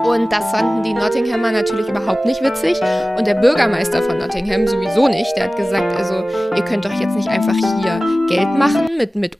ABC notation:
X:1
M:4/4
L:1/8
Q:1/4=162
K:C
V:1 name="Vibraphone"
[ea]3 [g_b]2 [G_B]2 [FA]- | [FA]3 [ce]2 [Bd] [Ad] [B_e]- | [B_e]3 [F_A]4 z | [G_B]2 [_eg] [df] [Be]2 [Bd]2 |
[Ac]4 z [G,B,]2 [A,E]- | [A,E]3 [CE]2 [B,D] [A,D] [B,E] |]
V:2 name="Grand piano"
[E,E]2 [G,G] [E,E]2 [_B,_B]2 [Ff]- | [Ff] [A,A] [Cc] [Fe]2 [A,A]2 [^F,^F] | [^F,^F]2 [_C_c] [=F,=F]2 [Cc]2 [Gg]- | [Gg] [_B,_B] [Dd] [Gg]2 [B,B]2 [F,F] |
[F,F]2 [A,A] [F,F]2 [Dd]2 [Ee] | z [G,Gg] [A,Aa] [Eee']2 [G,Gg]2 [E,Ee] |]